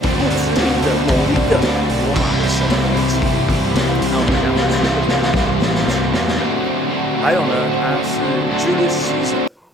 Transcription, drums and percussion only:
0.03 kick loud
0.03 open hi-hat medium
0.18 snare soft
0.30 open hi-hat medium
0.55 snare loud
0.55 open hi-hat medium
0.82 open hi-hat medium
1.08 kick loud
1.08 open hi-hat medium
1.36 kick medium
1.36 open hi-hat medium
1.62 snare loud
1.62 open hi-hat medium
1.89 open hi-hat medium
2.16 kick loud
2.16 crash loud
2.30 snare soft
2.43 open hi-hat medium
2.70 snare loud
2.70 open hi-hat medium
2.97 open hi-hat medium
3.22 kick loud
3.22 open hi-hat medium
3.49 kick medium
3.49 open hi-hat medium
3.75 snare loud
3.75 open hi-hat medium
4.02 open hi-hat medium
4.17 snare soft
4.28 kick loud
4.28 snare medium
4.56 snare medium
4.70 snare medium
4.83 snare medium
5.08 snare medium
5.22 snare medium
5.34 kick loud
5.34 snare medium
5.62 snare medium
5.75 snare medium
5.88 snare medium
6.14 snare medium
6.28 snare medium

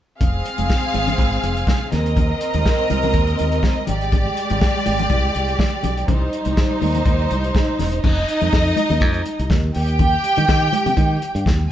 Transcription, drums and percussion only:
0.21 kick loud
0.21 closed hi-hat medium
0.21 muted conga soft
0.21 low conga medium
0.45 closed hi-hat medium
0.45 muted conga soft
0.58 closed hi-hat soft
0.58 high conga medium
0.70 kick loud
0.70 snare loud
0.70 muted conga soft
0.83 closed hi-hat soft
0.94 closed hi-hat medium
0.94 high conga medium
1.07 closed hi-hat soft
1.07 low conga medium
1.18 kick loud
1.18 closed hi-hat medium
1.18 muted conga soft
1.18 high conga medium
1.32 closed hi-hat soft
1.44 closed hi-hat soft
1.44 muted conga soft
1.44 high conga soft
1.57 closed hi-hat soft
1.67 kick loud
1.67 snare loud
1.67 high conga medium
1.92 snare soft
1.92 closed hi-hat medium
1.92 muted conga soft
1.92 low conga medium
2.06 closed hi-hat soft
2.17 kick loud
2.17 closed hi-hat medium
2.17 muted conga soft
2.17 low conga medium
2.41 closed hi-hat medium
2.54 closed hi-hat soft
2.54 high conga medium
2.66 kick loud
2.66 snare loud
2.90 closed hi-hat medium
2.90 muted conga soft
2.90 high conga medium
3.03 closed hi-hat soft
3.03 low conga medium
3.14 kick loud
3.14 closed hi-hat medium
3.14 muted conga soft
3.14 high conga medium
3.27 closed hi-hat soft
3.39 closed hi-hat medium
3.39 muted conga soft
3.39 high conga soft
3.52 closed hi-hat soft
3.63 kick loud
3.63 snare loud
3.63 muted conga soft
3.63 high conga medium
3.87 closed hi-hat medium
3.87 muted conga soft
3.87 low conga medium
4.01 closed hi-hat soft
4.12 kick loud
4.12 closed hi-hat medium
4.12 low conga medium
4.37 closed hi-hat medium
4.50 closed hi-hat soft
4.50 high conga medium
4.61 kick loud
4.61 snare loud
4.61 muted conga soft
4.86 closed hi-hat medium
4.86 muted conga soft
4.86 high conga medium
4.99 closed hi-hat soft
4.99 low conga medium
5.10 kick loud
5.10 closed hi-hat medium
5.10 high conga medium
5.35 closed hi-hat soft
5.35 high conga soft
5.48 closed hi-hat soft
5.59 kick medium
5.59 snare loud
5.59 high conga medium
5.83 closed hi-hat medium
5.83 muted conga soft
5.83 low conga medium
5.97 closed hi-hat soft
6.08 kick loud
6.08 closed hi-hat medium
6.08 muted conga soft
6.08 low conga medium
6.33 closed hi-hat medium
6.45 closed hi-hat soft
6.45 high conga medium
6.57 kick loud
6.57 snare loud
6.57 muted conga soft
6.81 open hi-hat medium
6.81 high conga medium
6.95 closed hi-hat soft
6.95 low conga medium
7.06 kick loud
7.06 closed hi-hat medium
7.06 high conga medium
7.31 closed hi-hat medium
7.31 muted conga soft
7.31 high conga soft
7.44 closed hi-hat soft
7.55 kick loud
7.55 snare loud
7.55 high conga medium
7.79 snare soft
7.79 open hi-hat medium
7.79 low conga medium
7.93 closed hi-hat soft
8.04 kick loud
8.04 crash medium
8.04 muted conga soft
8.04 low conga medium
8.29 closed hi-hat medium
8.41 closed hi-hat soft
8.41 high conga medium
8.52 kick loud
8.52 snare loud
8.52 muted conga soft
8.76 closed hi-hat medium
8.76 muted conga soft
8.76 high conga medium
8.90 closed hi-hat soft
8.90 low conga medium
9.01 kick loud
9.01 closed hi-hat medium
9.01 muted conga soft
9.01 high conga medium
9.14 closed hi-hat soft
9.26 closed hi-hat medium
9.26 muted conga soft
9.39 closed hi-hat soft
9.50 kick loud
9.50 snare loud
9.50 muted conga soft
9.50 high conga medium
9.75 open hi-hat medium
9.88 closed hi-hat soft
9.99 kick loud
9.99 closed hi-hat medium
9.99 low conga medium
10.24 closed hi-hat medium
10.24 muted conga soft
10.37 closed hi-hat soft
10.37 high conga medium
10.49 kick loud
10.49 snare loud
10.49 muted conga soft
10.73 closed hi-hat medium
10.73 muted conga soft
10.73 high conga medium
10.86 closed hi-hat soft
10.86 low conga medium
10.97 kick loud
10.97 closed hi-hat medium
10.97 muted conga soft
10.97 high conga medium
11.22 closed hi-hat medium
11.22 muted conga soft
11.36 closed hi-hat soft
11.46 kick loud
11.46 snare loud
11.46 high conga medium

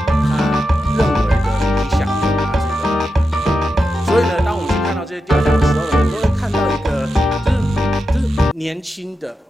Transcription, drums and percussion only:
0.08 bombo low medium
0.08 bombo rim medium
0.08 cowbell medium
0.08 long guiro medium
0.23 low conga medium
0.38 bombo rim medium
0.38 cowbell medium
0.38 high conga medium
0.38 short guiro medium
0.54 bombo rim medium
0.54 short guiro medium
0.69 bombo low medium
0.69 bombo rim medium
0.69 cowbell medium
0.69 high conga soft
0.69 long guiro medium
1.00 bombo low medium
1.00 bombo rim medium
1.00 cowbell medium
1.00 high conga medium
1.00 low conga medium
1.00 short guiro medium
1.15 bombo rim medium
1.15 short guiro medium
1.31 bombo low medium
1.31 bombo rim medium
1.31 cowbell medium
1.31 high conga soft
1.31 long guiro medium
1.61 bombo rim medium
1.61 cowbell medium
1.61 high conga medium
1.61 short guiro medium
1.77 bombo rim medium
1.77 short guiro medium
1.92 bombo low medium
1.92 bombo rim medium
1.92 cowbell medium
1.92 high conga soft
1.92 long guiro medium
2.23 bombo rim medium
2.23 cowbell medium
2.23 high conga medium
2.23 short guiro medium
2.39 bombo rim medium
2.39 short guiro medium
2.54 bombo low medium
2.54 bombo rim medium
2.54 cowbell loud
2.54 long guiro medium
2.85 bombo rim medium
2.85 cowbell medium
2.85 high conga medium
2.85 short guiro medium
3.00 bombo rim medium
3.00 short guiro medium
3.15 bombo low medium
3.15 bombo rim medium
3.15 cowbell medium
3.15 high conga soft
3.15 long guiro medium
3.46 bombo rim medium
3.46 cowbell medium
3.46 high conga medium
3.46 low conga medium
3.46 low timbale medium
3.46 short guiro medium
3.61 bombo rim medium
3.61 short guiro medium
3.77 bombo low medium
3.77 bombo rim medium
3.77 cowbell loud
3.77 high conga soft
3.77 long guiro medium
4.08 bombo rim medium
4.08 cowbell medium
4.08 high conga medium
4.08 short guiro medium
4.23 bombo rim medium
4.23 short guiro medium
4.38 bombo low medium
4.38 bombo rim medium
4.38 cowbell medium
4.38 high conga soft
4.38 long guiro medium
4.69 bombo rim medium
4.69 cowbell medium
4.69 high conga medium
4.69 short guiro medium
4.85 bombo rim medium
4.85 short guiro medium
5.30 bombo low medium
5.30 low conga loud
5.30 high timbale loud
5.30 long guiro loud
5.46 bombo low loud
5.46 low conga loud
5.46 high timbale medium
5.46 long guiro loud
5.62 bombo low loud
5.62 low conga loud
5.62 high timbale loud
5.62 long guiro medium
5.92 bombo low medium
5.92 low conga medium
5.92 high timbale medium
5.92 long guiro loud
6.23 bombo low medium
6.23 bombo rim medium
6.23 cowbell loud
6.23 high conga soft
6.23 long guiro medium
6.54 bombo rim medium
6.54 high conga medium
6.54 short guiro medium
6.70 bombo rim medium
6.70 short guiro medium
6.85 bombo rim medium
6.85 cowbell medium
6.85 high conga soft
6.85 long guiro medium
7.16 bombo low medium
7.16 bombo rim medium
7.16 high conga medium
7.16 short guiro medium
7.31 bombo rim medium
7.31 short guiro medium
7.47 bombo low medium
7.47 bombo rim medium
7.47 cowbell medium
7.47 high conga soft
7.47 long guiro medium
7.62 low conga medium
7.78 bombo rim medium
7.78 high conga medium
7.78 short guiro medium
7.93 bombo rim medium
7.93 short guiro medium
8.08 bombo rim medium
8.08 cowbell medium
8.08 high conga soft
8.08 long guiro medium
8.40 bombo low medium
8.40 bombo rim medium
8.40 high conga medium
8.40 low conga medium
8.40 short guiro medium

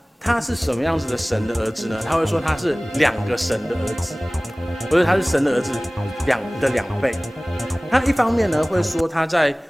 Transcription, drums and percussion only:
0.26 kick loud
0.26 closed hi-hat soft
0.62 closed hi-hat medium
0.72 kick loud
0.72 closed hi-hat soft
1.08 closed hi-hat medium
1.19 kick loud
1.19 closed hi-hat soft
1.55 closed hi-hat medium
1.65 kick loud
1.65 closed hi-hat soft
2.01 closed hi-hat medium
2.12 kick loud
2.12 closed hi-hat soft
2.48 closed hi-hat medium
2.59 kick loud
2.59 closed hi-hat soft
2.94 closed hi-hat medium
3.05 kick loud
3.05 closed hi-hat soft
3.28 kick medium
3.41 closed hi-hat medium
3.52 kick loud
3.52 closed hi-hat soft
3.87 closed hi-hat medium
3.98 kick loud
3.98 closed hi-hat soft
4.34 closed hi-hat medium
4.45 kick loud
4.45 closed hi-hat soft
4.80 closed hi-hat medium
4.91 kick loud
4.91 closed hi-hat soft
5.27 closed hi-hat medium
5.38 kick loud
5.38 closed hi-hat soft
5.73 closed hi-hat medium
5.84 kick loud
5.84 closed hi-hat soft
6.20 closed hi-hat medium
6.31 kick loud
6.31 closed hi-hat soft
6.66 closed hi-hat medium
6.77 kick loud
6.77 closed hi-hat soft
7.00 kick medium
7.13 closed hi-hat medium
7.24 kick loud
7.24 closed hi-hat soft
7.59 closed hi-hat medium
7.70 kick loud
7.70 closed hi-hat soft
8.06 closed hi-hat medium
8.17 kick loud
8.17 closed hi-hat soft
8.52 closed hi-hat medium
8.63 kick loud
8.63 closed hi-hat soft

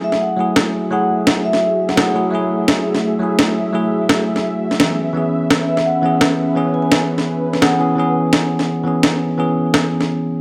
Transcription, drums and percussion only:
0.12 snare soft
0.56 snare loud
1.27 snare loud
1.53 snare soft
1.89 snare soft
1.97 snare loud
2.68 snare loud
2.95 snare soft
3.39 snare loud
4.09 snare loud
4.36 snare soft
4.71 snare soft
4.80 snare loud
5.50 snare loud
5.77 snare soft
6.21 snare loud
6.92 snare loud
7.18 snare soft
7.53 snare soft
7.62 snare loud
8.33 snare loud
8.59 snare soft
9.03 snare loud
9.74 snare loud
10.00 snare soft

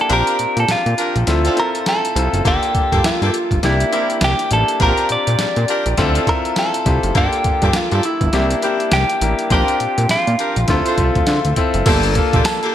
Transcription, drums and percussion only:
0.10 closed hi-hat medium
0.27 closed hi-hat medium
0.39 closed hi-hat medium
0.57 closed hi-hat medium
0.68 snare loud
0.68 closed hi-hat medium
0.86 closed hi-hat soft
0.98 closed hi-hat medium
1.16 closed hi-hat soft
1.27 snare medium
1.27 closed hi-hat medium
1.45 closed hi-hat medium
1.57 closed hi-hat medium
1.75 closed hi-hat soft
1.86 snare loud
1.86 closed hi-hat medium
2.05 closed hi-hat medium
2.16 closed hi-hat medium
2.34 closed hi-hat soft
2.45 kick loud
2.45 closed hi-hat medium
2.63 closed hi-hat soft
2.75 kick medium
2.75 closed hi-hat medium
2.92 kick loud
2.92 closed hi-hat medium
3.04 snare loud
3.04 closed hi-hat medium
3.22 closed hi-hat soft
3.34 closed hi-hat medium
3.51 kick medium
3.51 closed hi-hat soft
3.63 snare medium
3.63 closed hi-hat medium
3.80 closed hi-hat medium
3.93 closed hi-hat medium
4.10 closed hi-hat soft
4.21 snare loud
4.21 closed hi-hat medium
4.39 closed hi-hat medium
4.51 closed hi-hat medium
4.68 closed hi-hat soft
4.80 kick loud
4.80 closed hi-hat medium
4.97 closed hi-hat soft
5.09 closed hi-hat medium
5.27 closed hi-hat medium
5.39 snare loud
5.39 closed hi-hat medium
5.56 closed hi-hat soft
5.68 closed hi-hat medium
5.86 closed hi-hat soft
5.97 kick loud
5.97 snare medium
5.97 closed hi-hat medium
6.15 closed hi-hat medium
6.27 kick medium
6.27 closed hi-hat medium
6.45 closed hi-hat soft
6.56 snare loud
6.56 closed hi-hat medium
6.74 closed hi-hat medium
6.86 kick medium
6.86 closed hi-hat medium
7.03 closed hi-hat medium
7.15 kick loud
7.15 closed hi-hat medium
7.33 closed hi-hat soft
7.44 kick medium
7.44 closed hi-hat medium
7.62 kick loud
7.62 closed hi-hat medium
7.73 snare loud
7.73 closed hi-hat medium
7.91 closed hi-hat soft
8.03 closed hi-hat medium
8.21 kick medium
8.21 closed hi-hat soft
8.33 snare medium
8.33 closed hi-hat medium
8.50 closed hi-hat medium
8.62 closed hi-hat medium
8.80 closed hi-hat soft
8.91 snare loud
8.91 closed hi-hat medium
9.10 closed hi-hat medium
9.21 closed hi-hat medium
9.39 closed hi-hat medium
9.50 kick loud
9.50 closed hi-hat medium
9.68 closed hi-hat soft
9.80 closed hi-hat medium
9.98 closed hi-hat medium
10.09 snare loud
10.09 closed hi-hat medium
10.27 closed hi-hat soft
10.39 closed hi-hat medium
10.56 closed hi-hat soft
10.68 kick medium
10.68 snare medium
10.68 closed hi-hat medium
10.86 closed hi-hat medium
10.98 kick medium
10.98 closed hi-hat medium
11.15 kick medium
11.15 closed hi-hat soft
11.27 snare loud
11.27 closed hi-hat medium
11.45 closed hi-hat medium
11.56 kick medium
11.56 closed hi-hat medium
11.74 closed hi-hat soft
11.86 kick loud
11.86 closed hi-hat medium
11.86 crash loud
11.86 tambourine medium
12.03 closed hi-hat soft
12.15 kick medium
12.15 closed hi-hat medium
12.33 kick loud
12.33 closed hi-hat medium
12.45 snare loud
12.45 closed hi-hat medium
12.45 tambourine medium
12.63 closed hi-hat soft

